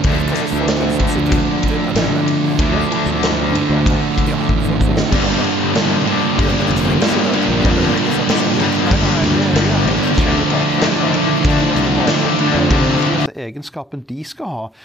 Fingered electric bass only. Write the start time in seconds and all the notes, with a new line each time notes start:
0.04 D2
0.53 D2
1.16 D2
1.95 A1
2.11 D3
2.59 D2
3.06 D2
3.69 D2
4.49 A1
4.64 G#1
5.12 G1
6.39 G2
6.70 F1
7.48 A#1
7.65 F2
8.91 G1
9.22 D2
9.53 G1
9.86 A1
10.18 D2
11.45 D3
11.76 C2
12.54 F2
12.70 C3